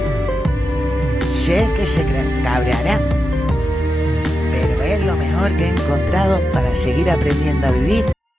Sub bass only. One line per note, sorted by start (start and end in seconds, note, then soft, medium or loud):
0.00 0.41 G1 loud
0.45 1.17 C2 loud
1.21 3.50 C2 loud
3.49 4.21 D#2 loud
4.25 6.50 D#2 loud
6.54 7.27 D2 loud
7.31 8.04 D2 loud
8.08 8.13 D2 medium